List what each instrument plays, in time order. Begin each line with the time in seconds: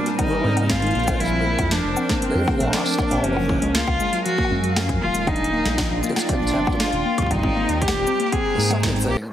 Already playing: ambient pad G3 A#4 C5 G#5, cello D4
0.06 closed hi-hat
0.19 synth pluck G3, cello D#4, kick, closed hi-hat, high bongo
0.31 synth pluck G3
0.44 detuned saw bass G#2, synth pluck C4
0.57 synth pluck A#3, closed hi-hat, high bongo
0.70 synth pluck C4, cello F4, kick, snare, closed hi-hat
0.82 closed hi-hat
0.87 closed hi-hat
0.91 closed hi-hat
0.95 detuned saw bass A#1, synth pluck A#3, closed hi-hat
0.99 closed hi-hat
1.04 closed hi-hat
1.08 synth pluck G#3, kick, closed hi-hat, high bongo, shaker
1.20 synth pluck F3, ambient pad D4 A5, cello E4, closed hi-hat
1.33 synth pluck C4
1.46 synth pluck A#3
1.59 detuned saw bass F2, kick, closed hi-hat, high bongo
1.71 synth pluck F3, cello D4, snare, closed hi-hat
1.84 detuned saw bass F1, synth pluck F3
1.97 synth pluck C4, high bongo, shaker
2.09 synth pluck A#3, kick, snare, closed hi-hat
2.22 cello C4, synth pluck C4, closed hi-hat
2.35 detuned saw bass F2
2.48 synth pluck A#3, kick, high bongo
2.60 detuned saw bass A#1, synth pluck A3, closed hi-hat
2.73 synth pluck F3, cello D4, snare, closed hi-hat
2.86 synth pluck C4, closed hi-hat
2.98 synth pluck A#3, kick, high bongo
3.11 detuned saw bass A#1, closed hi-hat
3.24 detuned saw bass F#1, synth pluck F3, ambient pad F#3 F5 G#5, cello C#4, closed hi-hat
3.37 synth pluck F3, high bongo
3.49 synth pluck A#3, kick
3.62 detuned saw bass C#2, synth pluck G#3, closed hi-hat
3.75 synth pluck A#3, cello F4, snare, closed hi-hat
3.87 detuned saw bass C#2, kick, high bongo
4.00 synth pluck G#3, shaker
4.13 synth pluck F#3, closed hi-hat
4.25 synth pluck F3, cello F#4, closed hi-hat
4.38 synth pluck A#3, kick
4.45 high bongo
4.51 detuned saw bass F#2, synth pluck G#3
4.64 closed hi-hat
4.76 synth pluck F3, snare, closed hi-hat, high bongo
4.89 synth pluck F3, kick, closed hi-hat
5.02 detuned saw bass D#1, synth pluck A#3, cello F4
5.14 synth pluck G#3, closed hi-hat, shaker
5.27 synth pluck D4, cello D#4, ambient pad F4 D5 G5, kick, closed hi-hat, high bongo
5.36 closed hi-hat
5.44 closed hi-hat
5.52 synth pluck A#3
5.65 detuned saw bass A#1, synth pluck G3, snare, closed hi-hat
5.78 synth pluck F3, kick, snare, closed hi-hat, high bongo
5.91 detuned saw bass A#1, synth pluck D4
6.03 synth pluck A#3, shaker
6.16 snare, closed hi-hat, high bongo
6.22 cello D#4
6.29 synth pluck F3, cello D4, kick, closed hi-hat
6.42 detuned saw bass A#1, synth pluck F3
6.54 detuned saw bass G1, synth pluck D4
6.67 synth pluck A#3, kick, high bongo
6.80 synth pluck D4, cello F4, snare, closed hi-hat
6.93 detuned saw bass D#1, closed hi-hat
7.05 synth pluck A#3
7.18 synth pluck G3, kick, closed hi-hat, high bongo
7.22 kick
7.26 kick
7.30 detuned saw bass G#1, synth pluck G3, ambient pad G#3 C5 A#5, cello D#4, kick, closed hi-hat, high bongo
7.35 kick
7.39 kick
7.43 synth pluck C4, kick
7.56 synth pluck A#3
7.69 detuned saw bass D#2, closed hi-hat
7.81 synth pluck G3, cello G4, kick, closed hi-hat
7.88 snare, high bongo
7.94 detuned saw bass D#1, synth pluck G4
8.07 synth pluck C4, shaker
8.20 synth pluck A#3, closed hi-hat
8.32 synth pluck C4, cello G#4, kick, closed hi-hat, high bongo
8.58 detuned saw bass G#2, synth pluck A#3
8.71 synth pluck G#3, closed hi-hat, high bongo
8.83 synth pluck G3, kick, snare, closed hi-hat
8.96 synth pluck C4, closed hi-hat
9.09 detuned saw bass A#1, synth pluck A#3, cello G4